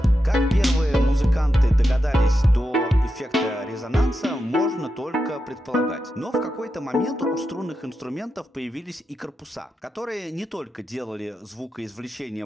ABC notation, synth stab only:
X:1
M:4/4
L:1/8
Q:"Swing 16ths" 1/4=100
K:C#m
V:1 name="Synth stab"
z [CAB] z [CAB] z [CAB] z [CAB] | z [EFA] z [EFA] z [EFG] z [EFA] | z [B,DA] z [B,DB] z [B,DA] z [B,DA] | [CEB]8 |]